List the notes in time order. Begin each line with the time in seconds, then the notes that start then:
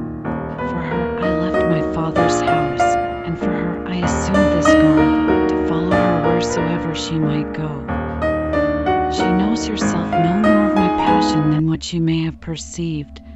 Already playing: D#2 A#2 D#3 F#3 D#4
0.25 D#1 D#2
0.58 B3 B4
0.91 A#3 A#4
1.22 D#4 D#5
1.53 F#3 A#3 D#4 F#4 D#5
2.16 A#1 A#2 D4 F4 G#4 D5
2.47 F4 F5
2.80 F4 D5 F5
3.41 G#3 A#3 D4
4.02 D#1 D#2
4.34 D4 D5
4.65 D#4 D#5
4.97 A#3 A#4
5.27 F#3 A#3 D#4 F#4 A#4
5.91 A#1 A#2 D4 F4 G#4 D5
6.24 A#3 A#4
6.49 B4
6.57 A#3 D4 A#4
7.22 G#3 A#3 D4
7.88 D#1 D#2
8.22 D#4 D#5
8.53 D4 D5
8.86 F#4 F#5
9.18 F#3 A#3 D#4 F#4 A#4 F#5
9.81 G#1 G#2
10.13 F4 F5
10.44 D#4 D#5
10.76 G#4 G#5
10.99 A#5
11.07 G#3 B3 D#4 G#4 B4 G#5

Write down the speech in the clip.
For her I left my father's house, and for her I assumed this garb, to follow her wheresoever she might go. She knows herself no more of my passion than what she may have perceived